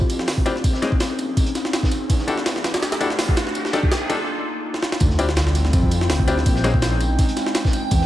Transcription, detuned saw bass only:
Already playing: F2
0.27 D2
0.64 A#1
2.10 E2
2.82 G2
3.19 E2
3.55 C2
5.01 D2
5.73 F2
6.09 D2
6.46 A#1
7.91 E2

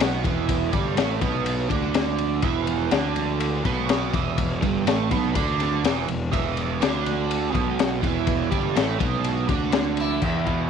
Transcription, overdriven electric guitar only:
Already playing: B2 B3
0.24 E2 E3
0.72 G2 G3
0.97 A2 A3
1.21 B2 B3
1.69 D3 D4
2.42 E2 E3
2.91 D3 D4
3.65 B2 B3
4.13 E2 E3
4.62 G2 G3
4.87 A2 A3
5.11 B2 B3
5.35 D3 D4
5.84 E2 E3
6.08 E2
6.32 E2 E3
6.80 D3 D4
7.53 B2 B3
8.01 E2 E3
8.51 G2 G3
8.75 A2 A3
8.99 B2 B3
9.48 D3 D4
10.22 E2
10.46 B2

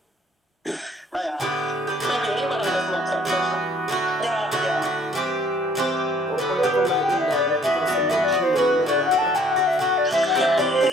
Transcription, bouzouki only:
1.40 A2 D3 B3 G4
1.87 D3 B3 G4
2.00 A2 D3 B3
2.04 G4
2.63 G2 E3 B3 F#4
3.25 G2 E3 B3
3.29 F#4
3.88 A2 D3 A3
3.92 F#4
4.51 A2 D3 A3 F#4
4.82 A2 D3 A3 F#4
5.13 G2 E3 C4
5.17 G4
5.75 G2 E3 C4
5.79 G4
6.38 A2 D3 B3 G4
6.63 A2 D3 B3 G4
6.85 A2 D3 B3 G4
7.09 D3 B3 G4
7.31 A2 D3 B3 G4
7.63 G2 E3 B3 F#4
7.87 G2 E3 B3 F#4
8.10 G2 E3 B3 F#4
8.32 E3 B3 F#4
8.56 G2 E3 B3 F#4
8.86 A2 D3 A3 F#4
9.11 A2 D3 A3 F#4
9.35 A2 D3 A3 F#4
9.56 D3 A3 F#4
9.79 A2 D3 A3 F#4
10.11 G2 E3 C4 G4
10.35 G2 E3 C4 G4
10.57 G2 E3 C4 G4
10.81 E3 C4 G4

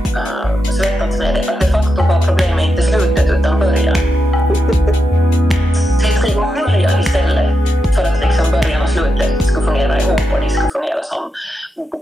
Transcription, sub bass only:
0.44 G#1
0.83 F#1
1.22 D#1
1.61 C#2
2.00 E2
2.78 B1
3.17 C#2
4.73 C#2
5.11 E2
5.89 B1
6.67 F#2
7.06 C#2
7.84 G#1
8.23 B1
9.01 F#1
9.40 G#1

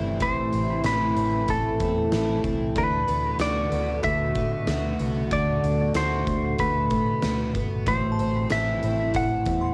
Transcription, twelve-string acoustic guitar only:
Already playing: A2 A3 C4 E4
0.21 A2
0.52 C4
0.85 E4
1.16 C4
1.48 A3
1.80 C4
2.12 E4
2.44 C4
2.76 D3
3.08 B3
3.40 F#4
3.72 B3
4.04 A3
4.35 B3
4.67 F#4
5.00 B3
5.31 D3
5.95 F#4
6.59 A3
6.91 B3
7.23 F#4
7.55 B3
7.87 A2
8.19 C4
8.51 E4
8.83 C4
9.15 A3
9.46 C4

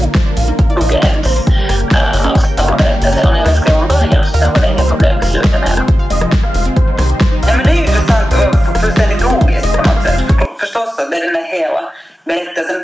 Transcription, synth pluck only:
0.15 F3
0.26 D4
0.48 A#3
0.59 A#4
0.70 D5
0.81 F3
0.92 D3
1.36 A#3
1.58 G3
1.69 G3
1.91 A#3
2.02 G4
2.24 C#4
2.35 C#5
2.46 G5
2.57 A#3
2.68 G3
2.79 A#3
3.13 C#4
3.35 D#3
3.46 D#3
3.68 G3
3.79 D#4
4.01 A#3
4.12 A#4
4.23 D#5
4.34 A#4
4.45 A#3
4.56 D#3
4.67 G3
4.89 A#3
5.11 F3
5.22 F3
5.44 G#3
5.55 F4
5.77 C4
5.88 C5
5.99 F5
6.10 G#3
6.21 F3
6.32 G#3
6.66 C4
6.88 D#3
6.99 D#3
7.21 G3
7.32 D#4
7.54 C4
7.65 C5
7.76 D#5
7.87 G3
7.98 D#3
8.09 G3
8.42 C4
8.64 F3
8.75 F3
8.97 G#3
9.08 F4
9.30 C4
9.41 C5
9.52 F5
9.63 G#3
9.74 F3
9.85 G#3
10.18 C4
10.40 G3

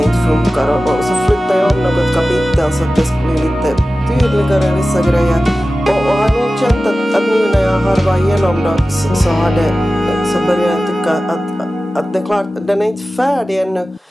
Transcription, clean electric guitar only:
Already playing: B2 F#3 A#3
0.04 D#4
0.24 A#3
0.45 B2 D#4
0.66 F#3
0.88 A#3
1.08 F#3
1.30 D#4
1.51 A#3
1.72 B2 D#4
1.92 F#3
2.12 A#3
2.33 F#3
2.55 D#4
2.75 A#3
2.97 B2 D#4
3.18 F#3
3.38 A#3
3.59 F#3
3.79 D#4
4.01 A#3
4.21 C#3 F4
4.42 G#3
4.63 B3
4.82 G#3
5.04 F4
5.25 B3
5.46 C#3 F4
5.66 G#3
5.87 B3
6.08 G#3
6.28 F4
6.49 B3
6.71 F#3 A#4
6.92 C#4
7.12 D#4
7.33 C#4
7.55 A#4
7.75 D#4
7.95 F#3 A#4
8.16 C#4
8.36 D#4
8.56 C#4
8.77 A#4
8.98 D#4
9.14 G#3
9.21 B3
9.26 F#4
9.30 A#4

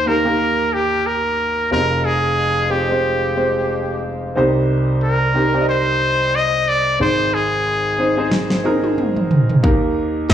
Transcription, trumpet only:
0.07 A#4
0.74 G4
1.06 A#4
1.73 A#4
2.05 G#4
2.71 G4
5.03 A#4
5.69 C5
6.35 D#5
6.68 D5
7.01 C5
7.34 G#4

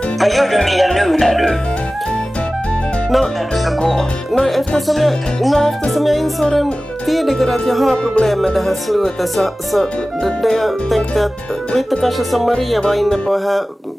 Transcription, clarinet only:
0.05 C5
0.22 D5
0.34 E5
0.51 F5
0.62 F#5
0.78 G5
0.90 F5
1.07 A4
1.20 D5
1.36 F5
1.48 E5
1.65 F5
1.77 G5
1.94 G#5
2.06 A5
2.25 C5
2.36 E5
2.53 G5
2.67 A5
2.82 G5
2.93 F5
3.10 E5
3.23 D5
3.39 C5
3.52 E5
3.69 D5
3.81 C5
5.54 A5
5.72 G5
5.87 A4
6.03 G4
6.14 G4
6.33 E5
6.43 D5
6.62 C5
6.89 B4
7.20 A4
8.19 G4
8.36 A4
8.64 B4
8.77 C5
8.93 A4
9.07 C5
9.23 B4
9.35 C5
9.64 D5
10.11 F5
10.52 A4
10.68 G4
10.97 E5
11.11 D5
11.27 C5
11.57 B4
11.68 B4
11.86 A4
12.84 A4
12.99 G4

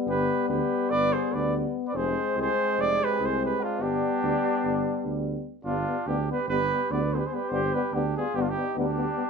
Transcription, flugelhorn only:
0.08 G4
0.49 G4
0.91 B4
1.13 G#4
1.31 B4
1.86 B4
1.95 G#4
2.38 G#4
2.78 G#4
2.99 G4
3.20 G#4
3.40 G4
3.60 D4
3.79 D4
5.65 D4
6.08 D4
6.30 G4
6.51 G4
6.91 B4
7.15 G4 G#4
7.25 G#4
7.35 G4
7.52 G4
7.74 G4
7.96 D4
8.19 F4
8.39 D4
8.43 D4
8.52 D#4
8.80 D4

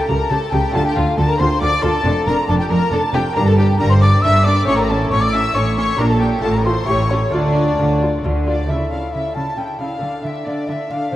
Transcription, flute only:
0.08 A#5
0.30 A5
0.52 G5
0.74 A5
0.85 G5
0.96 F5
1.17 A5
1.29 A#5
1.40 C6
1.61 D6
1.83 A5
2.26 A#5
2.48 A5
2.58 G5
2.70 A#5
2.92 A5
3.13 G5
3.35 A#5
3.45 A5
3.56 G5
3.78 A#5
3.89 C6
4.01 D6
4.22 E6
4.45 D6
4.66 C#6
4.77 A#5
4.88 A5
5.10 C#6
5.21 D6
5.32 E6
5.54 C#6
5.76 C#6
5.98 A#5
6.09 A5
6.21 G5
6.43 A5
6.54 A#5
6.65 C6
6.87 C#6
7.10 C#5
7.34 D5
8.46 D5
8.69 E5
8.90 F5
9.13 E5
9.35 A5
9.57 G5
9.80 F5
10.23 E5
10.45 D5
10.68 E5
10.91 F5
11.11 C5

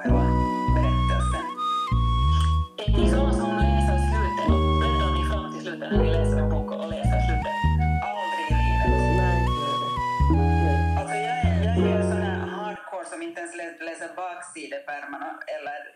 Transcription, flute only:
0.11 B5
0.84 C#6
1.20 D#6
1.32 C#6
1.43 B5
1.49 C#6
1.56 D#6
1.87 C6
1.93 C#6
3.39 G#5
4.12 B5
4.48 C#6
7.00 F5
7.06 F#5
7.42 A#5
7.79 F#5
8.15 A#5
8.51 A5
9.47 C#6
9.97 B5
10.34 G#5
11.07 F#5

